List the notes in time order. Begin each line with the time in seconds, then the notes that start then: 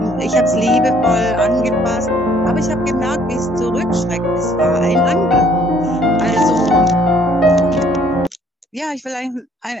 Already playing: A#1 F#3 D#4 F5
0.17 C4
0.33 A#2 D#5
0.53 F#3
0.67 D#4 F#5
0.88 C4
1.03 A#1 F5
1.23 F3
1.38 F4 D#5
1.58 A3
1.72 F2 C#5
1.92 F3
2.08 F4 C5
2.26 A3
2.44 A#1
2.63 F3
2.80 F4
2.99 A3
3.17 F2
3.35 F3
3.54 F4
3.72 A3
3.89 A#1
4.08 F3
4.24 F4 C#5
4.43 A#3
4.59 F2 D#5
4.80 F3
4.95 F4 F5
5.16 A#3
5.31 A1 F#5
5.52 F3
5.69 D#4
5.87 C4
6.02 A2 F5
6.21 F3
6.36 D#4 A5
6.57 C4
6.71 A#1 F#5
6.91 F3
7.06 F4 F5
7.27 C#4
7.42 F2 D#5
7.61 F3
7.76 F4 C#5
7.94 C#4
8.12 F2